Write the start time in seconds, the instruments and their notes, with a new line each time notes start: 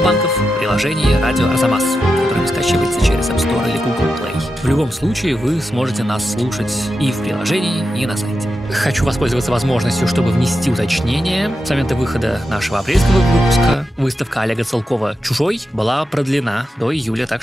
Already playing: string section G#3 D#4 C5 C6, french horn section C5, viola section C5, violin section C6
0.03 double bass section G#1, cello section G#2, viola section G#4
0.36 double bass section G#1, cello section G#2, viola section C4
0.69 double bass section G#1, cello section G#2, viola section D#4
1.01 double bass section F1, cello section F2, french horn section C4, string section F4, viola section G#4 C5, violin section C5, taiko
1.36 double bass section F1, cello section F2, viola section C4
2.02 double bass section F1, cello section F2, french horn section G4, viola section G#4, violin section G5
2.34 double bass section F1, cello section F2, viola section C4, french horn section F4, violin section F5
2.68 double bass section F1, cello section F2, viola section F4
3.01 double bass section D#2, cello section D#2, french horn section A#3, viola section G4 D#5, string section G4 A#4 D#5 G5, violin section A#4, taiko
3.34 double bass section D#2, cello section D#2, viola section A#3
4.00 double bass section D#2, cello section D#2, viola section G4
4.33 double bass section D#2, cello section D#2, viola section A#3
4.66 double bass section D#2, cello section D#2, viola section D#4
4.98 double bass section G#1, cello section G#2, french horn section G#3 C4, viola section G#4, violin section C5 D#5, taiko
8.97 double bass section F1, cello section F2, french horn section G#3 C4, viola section G#4, violin section C5 F5, taiko
10.95 double bass section D#2, cello section D#2, french horn section G3 A#3, viola section A#4, violin section D#5 G5, cymbal swell
12.93 double bass section A#1, cello section A#2, viola section F3, french horn section A#3, string section D4 A#4 D5 F5, violin section A#4 G5, concert bass drum, taiko, crash, sub drop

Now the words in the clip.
банков в приложении радио Арзамас, которое вы скачиваете через App Store или Google Play. В любом случае вы сможете нас слушать и в приложении, и на сайте. Хочу воспользоваться возможностью, чтобы внести уточнение. С момента выхода нашего апрельского выпуска выставка Олега Целкова «Чужой» была продлена до июля, так